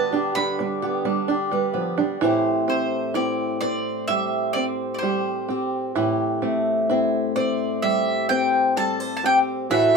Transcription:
Already playing: D3 G3 B3 D4 G4 B4 A5
0.13 D4 G4
0.35 D3 G3 B5
0.59 G3 D4
0.82 B3 G4
1.05 G3 D4
1.28 D4 G4
1.51 G3 B4
1.74 F3 B3
1.98 G3 D4
2.21 A2 E3 A3 C4 E4 G4 C5
2.68 A3 C4 C5
3.14 C4 E4 D5
3.61 C4 C5 D5
4.08 G3 G4 E5
4.53 C4 D5
4.94 D5
4.99 G3 C5
5.03 G4
5.49 C4 G4
5.95 A2 E3 E4 G4
6.42 A3 C4
6.90 C4 E4
7.36 C4 C5 D5
7.82 G3 G4 E5
8.29 C4 G5
8.77 G3 A4 A5
9.00 C5
9.17 A5
9.24 C4 G4 G5
9.70 A2 E3 A3 E4 F#4 A4 E5

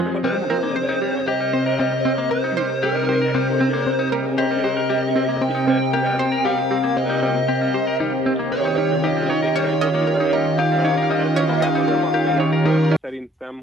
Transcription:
Already playing: F3 C4 G4 G#4 D#5
0.00 G#3
0.24 C3 G3 C4 C5
0.50 C4 A#4
0.63 A#3
0.76 A#4 C5
0.89 D#4
1.02 G3 G4
1.28 G4 D#5
1.40 G3
1.53 C4 C5
1.66 A#4
1.79 G3 C4 D#5
2.05 C4
2.18 A#3
2.31 A#4 C5
2.44 D#4
2.57 G3 C5
2.83 G4 A#4
2.96 G3
3.09 G4 C5
3.22 A#4
3.34 G3 C4 C5
3.60 C4
3.73 A#3
3.86 C4
3.99 D#4
4.12 G3 A#4
4.38 G4 C5 D#5
4.51 G3
4.64 G4 C5
4.77 A#4
4.90 G3 G4
5.16 C4
5.29 A#3
5.39 C4 A#4 G5
5.55 D#4
5.67 G3 C4
5.93 G4 A#4 G5
6.06 G3
6.19 C5
6.32 A#4
6.45 G3 G4 F5
6.71 C4 G4
6.84 A#3
6.97 C4 D#5
7.10 D#4
7.23 G3 C4
7.48 C4 G4
7.61 G3
7.74 G4 C5
7.87 A#4
8.00 G3 D#4
8.26 C4
8.39 A#3
8.52 D#3 A#4 C#5
8.61 F4
8.65 C#4 D#4
8.78 G3 D#4
9.04 D#4 G4 D#5
9.17 G3
9.30 D#4 C#5
9.43 A#4
9.55 G3 C#5
9.81 C#4 D#5
9.94 A#3
10.07 A#4
10.20 D#4
10.33 G3 A#4 D#5
10.59 D#4 G4 F5
10.72 G3
10.85 D#4 C#5
10.98 A#4
11.03 F5
11.10 G3 D#4 D#5
11.36 C#4 C#5
11.49 A#3
11.62 D#5 F5
11.75 D#4
11.88 G3 A#4
12.14 G4 A#4
12.27 G3
12.40 D#4 C#5
12.53 A#4
12.65 G3 D#4 A#4
12.91 C#4 D#4

